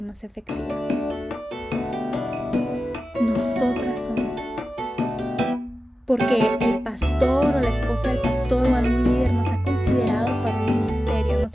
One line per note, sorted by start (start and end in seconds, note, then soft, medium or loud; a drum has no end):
0.49 0.88 D3 medium
0.49 0.88 A3 medium
0.49 0.89 D4 medium
0.49 0.90 F#4 medium
0.49 high bongo medium
0.49 high conga soft
0.49 claves soft
0.69 1.09 D5 medium
0.69 high conga soft
0.89 1.09 D3 medium
0.89 1.09 A3 medium
0.89 1.10 D4 medium
0.89 1.09 F#4 medium
0.89 high bongo medium
0.89 high conga medium
0.89 claves medium
1.10 1.30 A3 soft
1.10 1.31 D4 soft
1.10 1.30 F#4 soft
1.10 1.30 A4 medium
1.10 high conga soft
1.30 1.51 D5 medium
1.30 muted steel-string acoustic guitar stroke soft
1.30 high bongo medium
1.30 high conga soft
1.51 1.71 A3 soft
1.51 1.71 B3 soft
1.51 1.71 F#4 soft
1.51 1.91 A4 medium
1.51 high conga soft
1.72 2.11 B2 medium
1.72 2.12 D3 medium
1.72 2.12 A3 medium
1.72 2.12 B3 medium
1.72 2.12 F#4 medium
1.72 high bongo medium
1.72 low bongo medium
1.72 high conga soft
1.72 claves medium
1.92 2.12 G4 medium
1.92 high conga soft
2.12 2.52 E2 medium
2.12 2.52 B2 medium
2.12 2.52 D3 medium
2.12 2.53 G3 medium
2.12 2.53 B3 medium
2.12 2.52 D4 medium
2.12 2.53 E4 medium
2.12 high bongo medium
2.12 high conga soft
2.33 high bongo soft
2.33 high conga soft
2.33 claves medium
2.53 2.73 E2 medium
2.53 2.73 B2 medium
2.53 2.73 D3 medium
2.53 2.73 G3 medium
2.53 2.73 B3 medium
2.53 2.72 E4 medium
2.53 2.93 B4 medium
2.53 high bongo medium
2.53 high conga medium
2.73 2.94 D3 soft
2.73 2.94 G3 soft
2.73 2.94 B3 soft
2.73 2.93 E4 soft
2.94 3.14 E4 medium
2.94 muted steel-string acoustic guitar stroke soft
2.94 high bongo medium
2.94 high conga soft
2.94 claves soft
3.14 3.35 G3 soft
3.14 3.34 C#4 soft
3.14 3.34 E4 soft
3.14 3.54 C#5 medium
3.14 high bongo soft
3.14 high conga soft
3.35 3.75 A2 medium
3.35 3.75 E3 medium
3.35 3.76 G3 medium
3.35 3.76 C#4 medium
3.35 3.76 E4 medium
3.35 high bongo medium
3.35 low bongo medium
3.35 high conga medium
3.56 3.95 F#4 medium
3.56 high bongo soft
3.56 high conga medium
3.76 4.16 D3 medium
3.76 4.16 A3 medium
3.76 4.17 D4 medium
3.76 4.17 F#4 medium
3.76 high bongo medium
3.76 high conga soft
3.76 claves soft
3.97 4.36 D5 medium
3.97 high conga soft
4.17 4.36 D3 medium
4.17 4.37 A3 medium
4.17 4.37 D4 medium
4.17 4.36 F#4 medium
4.17 high bongo medium
4.17 high conga medium
4.17 claves medium
4.37 4.57 A3 soft
4.37 4.57 D4 soft
4.37 4.57 F#4 soft
4.37 4.57 A4 medium
4.37 high conga soft
4.57 4.77 D5 medium
4.57 muted steel-string acoustic guitar stroke medium
4.57 high bongo medium
4.57 high conga soft
4.78 4.98 A3 soft
4.78 4.98 B3 soft
4.78 4.97 F#4 soft
4.78 5.17 A4 medium
4.78 high conga soft
4.98 5.38 B2 medium
4.98 5.38 D3 medium
4.98 5.38 A3 medium
4.98 5.37 B3 medium
4.98 5.39 F#4 medium
4.98 high bongo medium
4.98 low bongo medium
4.98 high conga soft
4.98 claves medium
5.19 5.37 G4 medium
5.19 high conga soft
5.38 5.52 E3 medium
5.38 5.51 G3 medium
5.38 5.52 B3 medium
5.38 5.52 E4 medium
5.38 5.52 G4 medium
5.38 5.52 B4 medium
5.38 low bongo medium
5.38 high conga medium
5.38 claves medium
6.19 6.34 G3 medium
6.19 6.33 A3 medium
6.19 6.33 C#4 medium
6.19 6.33 G4 medium
6.19 6.33 A4 medium
6.19 6.33 C#5 medium
6.19 low bongo medium
6.19 high conga medium
6.19 claves medium
6.40 6.54 G3 medium
6.40 6.54 A3 medium
6.40 6.54 C#4 medium
6.40 6.53 G4 medium
6.40 6.53 A4 medium
6.40 6.53 C#5 medium
6.40 low bongo loud
6.40 high conga medium
6.40 claves medium
6.60 6.74 G3 medium
6.60 6.74 A3 medium
6.60 6.74 C#4 medium
6.60 6.74 G4 medium
6.60 6.74 A4 medium
6.60 6.74 C#5 medium
6.60 low bongo medium
6.60 high conga medium
6.60 claves medium
7.01 7.59 D2 medium
7.01 7.22 D3 medium
7.01 7.22 A3 medium
7.01 7.22 B3 medium
7.01 7.21 F#4 medium
7.01 7.59 E5 medium
7.01 high bongo medium
7.01 high conga soft
7.01 claves medium
7.22 7.42 A3 soft
7.22 7.42 B3 soft
7.22 7.61 F#4 medium
7.22 7.42 F#4 medium
7.22 high conga soft
7.42 7.62 D3 medium
7.42 7.62 A3 medium
7.42 7.62 B3 medium
7.42 7.61 F#4 medium
7.42 high bongo medium
7.42 high conga loud
7.42 claves medium
7.62 8.20 A1 medium
7.62 7.82 A3 soft
7.62 7.82 B3 soft
7.62 7.82 F#4 soft
7.62 8.02 A4 medium
7.62 8.04 D5 medium
7.62 high conga soft
7.83 muted steel-string acoustic guitar stroke medium
7.83 high bongo medium
7.83 high conga soft
8.03 8.22 A3 soft
8.03 8.23 B3 soft
8.03 8.23 F#4 soft
8.03 8.42 C#5 medium
8.03 8.23 D5 medium
8.03 high conga soft
8.23 9.19 B1 medium
8.23 8.63 D3 medium
8.23 8.63 A3 medium
8.23 8.64 B3 medium
8.23 8.64 F#4 medium
8.23 8.64 A4 medium
8.23 high bongo medium
8.23 low bongo medium
8.23 high conga soft
8.23 claves medium
8.44 8.64 B4 medium
8.44 high conga soft
8.64 8.84 B2 medium
8.64 8.84 D3 medium
8.64 8.84 A3 medium
8.64 8.84 B3 medium
8.64 8.85 D4 medium
8.64 8.83 F#4 medium
8.64 8.86 A4 medium
8.64 high bongo medium
8.64 high conga soft
8.84 9.04 A3 soft
8.84 9.05 B3 soft
8.84 9.04 F#4 soft
8.84 9.23 F#4 medium
8.84 9.25 F#4 medium
8.84 high bongo soft
8.84 high conga soft
8.84 claves medium
9.05 9.24 B2 medium
9.05 9.25 D3 medium
9.05 9.25 A3 medium
9.05 9.25 B3 medium
9.05 9.24 F#4 medium
9.05 high bongo medium
9.05 high conga medium
9.25 9.83 F#2 medium
9.25 9.46 A3 soft
9.25 9.45 B3 soft
9.25 9.45 F#4 soft
9.25 9.65 A4 medium
9.45 muted steel-string acoustic guitar stroke medium
9.45 high bongo medium
9.45 high conga soft
9.45 claves medium
9.66 9.85 A3 soft
9.66 9.86 B3 soft
9.66 9.86 F#4 soft
9.66 10.06 F#4 medium
9.66 high bongo soft
9.66 high conga soft
9.86 10.82 G2 medium
9.86 10.26 B2 medium
9.86 10.25 D3 medium
9.86 10.27 A3 medium
9.86 10.27 B3 medium
9.86 10.27 F#4 medium
9.86 high bongo medium
9.86 low bongo medium
9.86 high conga medium
10.07 10.47 D4 medium
10.07 high bongo soft
10.07 high conga medium
10.27 10.47 D3 medium
10.27 10.47 G3 medium
10.27 10.47 B3 medium
10.27 10.46 G4 medium
10.27 10.47 G4 medium
10.27 high bongo medium
10.27 claves medium
10.47 10.67 G3 soft
10.47 10.68 B3 soft
10.47 10.87 G4 medium
10.47 10.67 G4 soft
10.47 11.10 A4 medium
10.47 high conga soft
10.68 10.87 D3 medium
10.68 10.88 G3 medium
10.68 10.88 B3 medium
10.68 10.87 G4 medium
10.68 high bongo medium
10.68 high conga medium
10.68 claves medium
10.88 11.45 D2 loud
10.88 11.08 B3 soft
10.88 11.08 G4 soft
10.88 11.28 A4 medium
10.88 high conga soft
11.07 11.45 B4 medium
11.07 muted steel-string acoustic guitar stroke medium
11.07 high bongo medium
11.07 high conga soft
11.29 11.45 G3 soft
11.29 11.45 B3 soft
11.29 11.45 G4 medium
11.29 11.45 D5 medium
11.29 high conga soft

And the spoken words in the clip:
más efectiva. Nosotras somos porque el pastor o la esposa del pastor o algún líder nos ha considerado para un ministerio, nos